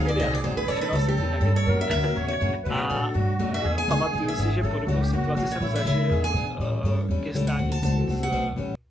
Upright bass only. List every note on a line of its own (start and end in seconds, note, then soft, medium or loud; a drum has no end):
0.00 0.18 D2 medium
0.18 0.42 C2 medium
0.44 0.66 G#1 medium
0.67 0.80 A1 medium
0.80 muted upright bass stroke soft
0.91 1.15 C#2 medium
1.16 1.40 E2 medium
1.40 1.65 G2 medium
1.66 1.90 F#2 medium
1.91 2.15 D2 medium
2.16 2.40 E2 medium
2.41 2.64 F#2 medium
2.66 2.89 B2 medium
2.90 3.14 A2 medium
3.15 3.38 G2 medium
3.39 3.63 F#2 medium
3.64 3.87 E2 medium
3.88 4.01 C#2 medium
4.02 muted upright bass stroke soft
4.13 4.37 B1 medium
4.37 4.61 G#1 medium
4.62 4.86 A1 medium
4.86 5.11 C#2 medium
5.12 5.35 F#1 medium
5.36 5.60 A#1 medium
5.60 5.84 A1 medium
5.85 6.09 C#2 medium
6.09 6.33 E2 medium
6.34 6.58 B2 medium
6.59 6.82 A2 medium
6.83 7.08 G2 medium
7.09 7.22 E2 medium
7.22 muted upright bass stroke soft
7.33 7.57 C#2 medium
7.58 7.82 D2 medium
7.82 8.07 C#2 medium
8.08 8.31 C2 medium
8.31 8.56 B1 medium
8.56 8.75 A1 medium